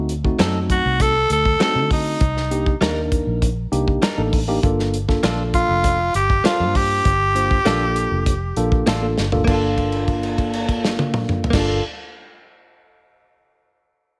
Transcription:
Already playing: D2 A3 C4 D#4 F#4
0.09 closed hi-hat
0.24 A3 C4 D#4 F#4, kick
0.39 F#2 F#3 C4 D#4 A4, snare, closed hi-hat
0.70 F#4, kick, closed hi-hat
0.85 C2
1.00 A4, kick, closed hi-hat
1.30 D2 A4, closed hi-hat
1.45 kick
1.60 F#3 A3 C4 D#4 F#4 A4, snare, closed hi-hat
1.75 D3
1.91 D#4, kick, open hi-hat
2.21 C2, kick, closed hi-hat
2.37 snare
2.51 A#3 D4 D#4 G4, closed hi-hat
2.66 kick
2.81 D#2 G3 A#3 D4 D#4 A#4, snare, closed hi-hat
3.12 kick, closed hi-hat
3.27 A#1
3.42 kick, closed hi-hat
3.72 C2 A#3 D4 D#4 G4, closed hi-hat
3.88 kick
4.02 G3 D4 D#4 A#4, muted fingered electric bass stroke, snare, closed hi-hat
4.17 A1 A#3 D4 D#4 A4
4.33 kick, open hi-hat
4.48 A#3 D4 D#4 G4
4.63 G1 A#3 D4 F4 A4, kick, closed hi-hat
4.79 snare
4.94 closed hi-hat
5.08 A#3 D4 F4 A4, kick, snare
5.23 A#1 A#3 D4 F4 A4, snare, closed hi-hat
5.54 F4, kick, closed hi-hat
5.69 F1
5.84 kick, closed hi-hat
6.14 G1 G4, closed hi-hat
6.30 kick
6.44 A#3 D4 F4 A4 C5, snare, closed hi-hat
6.60 G2
6.75 G4, kick, open hi-hat
7.05 G1, kick, closed hi-hat
7.35 A#3 D4 F4 C5, closed hi-hat
7.51 kick
7.65 A#1 A#3 D4 F4 A4, snare, closed hi-hat
7.96 closed hi-hat
8.11 F1
8.26 kick, closed hi-hat
8.56 A#1 A#3 D4 F4 A4, closed hi-hat
8.72 kick
8.86 A1 A#3 D4 F4 A4, snare, closed hi-hat
9.02 A#3 D4 F4 A4
9.18 G1, snare
9.32 A#3 D4 F4 A4, floor tom
9.45 G1 A#3 D4, kick, crash
9.49 F4 A4
9.54 A4
9.78 kick, crash
9.92 crash
10.07 kick, crash
10.23 crash
10.38 kick, crash
10.53 crash
10.69 kick, crash
10.85 snare
10.99 high tom
11.14 mid tom
11.29 mid tom
11.44 floor tom
11.50 G1 A#3 D4 F4, kick, snare, crash
11.55 F4 A4
11.60 A4

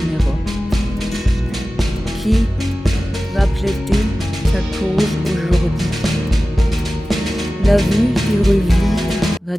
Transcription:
Already playing: F#3 B3 D#4 B4
0.19 E1 E3, kick, snare
0.46 G#3, snare
0.72 E1 B3, kick, snare
0.98 D#4, snare
1.11 F#4, snare
1.25 B1 B2, kick, snare
1.52 F#4, snare
1.78 E1 D#3, kick, snare
2.05 E3, snare
2.32 F#1 F#3, kick, snare
2.58 C#4, snare
2.85 F#1 F#4, kick, snare
3.13 A#4, snare
3.39 C#2 C#3, kick, snare
3.66 A#4, snare
3.92 F#1 F#3, kick, snare
4.19 E3, snare
4.32 snare
4.45 D#2 D#3 A#4, kick, snare, crash
4.72 snare
4.97 D#2 F#3, snare
5.25 F#4, snare
5.51 D#2 A#2 A#4, kick, snare
5.78 F#4, snare
5.91 snare
6.04 D#2 F#3, snare
6.31 D#4, kick, snare
6.57 D#2 D#3 A#4, kick, snare
6.71 snare
6.84 snare
7.10 D#2 F#3, snare
7.25 snare
7.37 F#4, snare
7.63 D#2 A#2 A#4, kick, snare
7.77 snare
7.90 F#4, snare
8.16 D#2 F#3, snare
8.43 D#4, kick, snare
8.69 E2 E3 G#3 B3 E4 F#4 G#4, kick, snare
8.95 B3 E4 F#4, snare
9.09 snare
9.22 E2 G#3 B3 E4 F#4, snare

